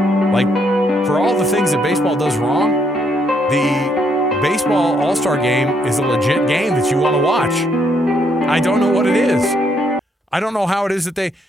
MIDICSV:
0, 0, Header, 1, 2, 480
1, 0, Start_track
1, 0, Key_signature, 1, "minor"
1, 0, Tempo, 682283
1, 1354, Time_signature, 4, 2, 24, 8
1, 7030, End_track
2, 0, Start_track
2, 0, Title_t, "Clean electric guitar"
2, 0, Program_c, 0, 27
2, 0, Note_on_c, 0, 55, 88
2, 0, Note_on_c, 0, 62, 60
2, 0, Note_on_c, 0, 66, 61
2, 0, Note_on_c, 0, 71, 70
2, 147, Note_off_c, 0, 66, 0
2, 150, Note_on_c, 0, 66, 58
2, 382, Note_off_c, 0, 71, 0
2, 390, Note_on_c, 0, 71, 70
2, 623, Note_off_c, 0, 62, 0
2, 625, Note_on_c, 0, 62, 60
2, 867, Note_off_c, 0, 66, 0
2, 870, Note_on_c, 0, 66, 61
2, 1100, Note_off_c, 0, 71, 0
2, 1108, Note_on_c, 0, 71, 71
2, 1347, Note_on_c, 0, 50, 84
2, 1354, Note_off_c, 0, 55, 0
2, 1409, Note_off_c, 0, 71, 0
2, 1585, Note_off_c, 0, 66, 0
2, 1588, Note_on_c, 0, 66, 61
2, 1829, Note_off_c, 0, 62, 0
2, 1831, Note_on_c, 0, 62, 65
2, 2066, Note_off_c, 0, 66, 0
2, 2074, Note_on_c, 0, 66, 60
2, 2312, Note_on_c, 0, 72, 69
2, 2549, Note_off_c, 0, 62, 0
2, 2552, Note_on_c, 0, 62, 58
2, 2782, Note_off_c, 0, 66, 0
2, 2790, Note_on_c, 0, 66, 65
2, 3025, Note_off_c, 0, 72, 0
2, 3033, Note_on_c, 0, 72, 71
2, 3274, Note_off_c, 0, 50, 0
2, 3277, Note_on_c, 0, 50, 85
2, 3510, Note_off_c, 0, 66, 0
2, 3519, Note_on_c, 0, 66, 59
2, 3752, Note_off_c, 0, 62, 0
2, 3755, Note_on_c, 0, 62, 63
2, 3986, Note_off_c, 0, 66, 0
2, 3995, Note_on_c, 0, 66, 60
2, 4227, Note_off_c, 0, 72, 0
2, 4236, Note_on_c, 0, 72, 63
2, 4471, Note_off_c, 0, 62, 0
2, 4474, Note_on_c, 0, 62, 62
2, 4709, Note_off_c, 0, 66, 0
2, 4718, Note_on_c, 0, 66, 56
2, 4948, Note_off_c, 0, 72, 0
2, 4956, Note_on_c, 0, 72, 70
2, 5194, Note_on_c, 0, 52, 81
2, 5215, Note_off_c, 0, 50, 0
2, 5253, Note_off_c, 0, 72, 0
2, 5254, Note_off_c, 0, 66, 0
2, 5436, Note_on_c, 0, 59, 53
2, 5676, Note_on_c, 0, 67, 59
2, 5914, Note_off_c, 0, 62, 0
2, 5917, Note_on_c, 0, 62, 58
2, 6153, Note_off_c, 0, 59, 0
2, 6156, Note_on_c, 0, 59, 58
2, 6387, Note_off_c, 0, 62, 0
2, 6396, Note_on_c, 0, 62, 58
2, 6626, Note_off_c, 0, 67, 0
2, 6634, Note_on_c, 0, 67, 63
2, 6866, Note_off_c, 0, 62, 0
2, 6874, Note_on_c, 0, 62, 58
2, 7030, Note_off_c, 0, 52, 0
2, 7030, Note_off_c, 0, 59, 0
2, 7030, Note_off_c, 0, 62, 0
2, 7030, Note_off_c, 0, 67, 0
2, 7030, End_track
0, 0, End_of_file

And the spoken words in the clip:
Like, for all the things that baseball does wrong, the baseball All Star game is a legit game that you want to watch. I don't know what it is. I don't know how it is that they,